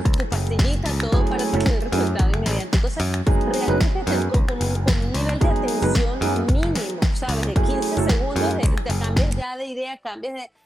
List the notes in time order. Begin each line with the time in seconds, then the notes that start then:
0.05 C#2, kick, closed hi-hat
0.20 finger snap
0.32 F#1, open hi-hat
0.47 closed hi-hat
0.59 kick, snare, closed hi-hat
0.74 closed hi-hat
0.85 C#2, open hi-hat
1.00 finger snap, closed hi-hat
1.12 F#1 F#3 A3 C#4 E4 G#4, kick, closed hi-hat
1.27 closed hi-hat
1.39 open hi-hat
1.53 F#1 F#3 A3 C#4 E4 A4, closed hi-hat
1.66 kick, snare, closed hi-hat
1.81 closed hi-hat
1.92 F#2 F#3 A3 C#4 E4 G#4, open hi-hat
2.07 closed hi-hat
2.19 A1, kick, closed hi-hat
2.33 F#1, finger snap, closed hi-hat
2.46 A1, snare, open hi-hat
2.60 closed hi-hat
2.73 kick, snare, closed hi-hat
2.87 closed hi-hat
3.00 F#2, open hi-hat
3.14 finger snap, closed hi-hat
3.26 F#1 F#3 G#3 B3 D#4 G#4, kick, closed hi-hat
3.41 closed hi-hat
3.54 open hi-hat
3.68 F#1 F#3 G#3 B3 D#4 B4, closed hi-hat
3.80 kick, snare, closed hi-hat
4.07 F#2 F#3 G#3 B3 D#4 G#4, open hi-hat
4.22 closed hi-hat
4.34 C#2, kick, closed hi-hat
4.49 finger snap
4.61 F#1, open hi-hat
4.75 closed hi-hat
4.88 kick, snare, closed hi-hat
5.02 closed hi-hat
5.14 C#2, open hi-hat
5.29 finger snap, closed hi-hat
5.41 F#1 F#3 G#3 B3 D#4 G#4, kick, closed hi-hat
5.56 closed hi-hat
5.68 open hi-hat
5.82 F#1 F#3 G#3 B3 D#4 B4, closed hi-hat
5.95 kick, snare, closed hi-hat
6.21 F#2 F#3 G#3 B3 D#4 G#4, open hi-hat
6.36 closed hi-hat
6.48 F#1, kick, closed hi-hat
6.63 F#1, finger snap
6.75 snare, open hi-hat
6.90 closed hi-hat
7.02 kick, snare, closed hi-hat
7.17 closed hi-hat
7.28 C#2, open hi-hat
7.43 finger snap, closed hi-hat
7.56 F#1 F#3 A3 C#4 E4 G#4, kick, closed hi-hat
7.70 closed hi-hat
7.82 open hi-hat
7.97 F#1 F#3 A3 C#4 E4 A4, closed hi-hat
8.09 kick, snare, closed hi-hat
8.36 F#2 F#3 A3 C#4 E4 G#4, open hi-hat
8.51 closed hi-hat
8.63 C#2, kick, closed hi-hat
8.78 finger snap
8.89 F#1, open hi-hat
9.04 closed hi-hat
9.16 kick, snare, closed hi-hat
9.31 closed hi-hat